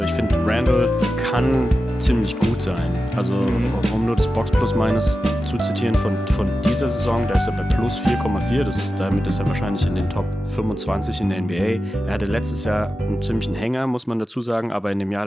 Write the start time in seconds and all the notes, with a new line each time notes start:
Already playing: E2 E3 B3 D4 G4 E5
0.12 G4, ride
0.29 E2 E3 D5, kick, ride
0.47 D4, ride
0.66 A1 C5, kick, ride
0.83 D4, ride
0.99 B3 B4, snare, ride
1.17 G4
1.34 B1 D4, ride
1.39 A4
1.52 G4, ride
1.70 B1 B2, kick, ride
1.88 D4, ride
2.05 A3, kick, ride
2.23 D4, ride
2.41 F#1 F#3, snare, ride
2.59 F#4, ride
2.77 B1 D4, ride
2.94 F#4, ride
3.12 B2, ride
3.31 D4
3.48 B1 A3, ride
3.65 D4, ride
3.83 F#3, snare, ride
4.01 F#4
4.18 F#1 D4 A4, kick, snare, ride
4.35 F#4, ride
4.53 G1 G3 B4, kick, ride
4.71 D4, ride
4.88 B3 D5, ride
5.06 D4, kick, ride
5.23 D2 B3 D5, snare, ride
5.42 F#4, ride
5.58 G2 D4 E5, ride
5.77 F#4, ride
5.94 G2 G3 D5, kick, ride
6.13 D4
6.30 C2 B3, kick, ride
6.47 D4, ride
6.64 D2 B3 D5, snare, ride
6.82 F#4, ride
6.99 F#1 D4, snare, open hi-hat, ride
7.17 F#4, ride
7.34 G1 G3 F#5, kick, hi-hat pedal, ride
7.52 D4
7.70 B3, kick, ride
7.88 D4, ride
8.05 D2 B3 G5, snare, ride
8.40 B1 D4, ride
8.58 ride
8.75 G2 G3, snare
8.93 D4
9.10 G1 B3, high tom
9.29 D4, high tom
9.46 B3, mid tom
9.65 F#4
9.81 F#1 D4, floor tom
10.00 F#4, floor tom
10.16 G1 G3 G4 B4
10.52 B3
10.70 F#4 A4
10.87 D2 F#4
11.23 G2 B3
11.58 G2 F#4
11.93 C2 D4 G4 B4
12.29 D2 B3 G4 B4
12.65 F#1 F#4 B4 D5
12.99 G1 G3 G4 B4
13.35 B3
13.52 F#4 A4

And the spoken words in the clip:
Ich finde, Randall kann ziemlich gut sein. Also, mhm. um nur das Box Plus meines zu zitieren von, von dieser Saison, da ist er bei plus 4,4, das, damit ist er wahrscheinlich in den Top 25 in der NBA. Er hatte letztes Jahr einen ziemlichen Hänger, muss man dazu sagen, aber in dem Jahr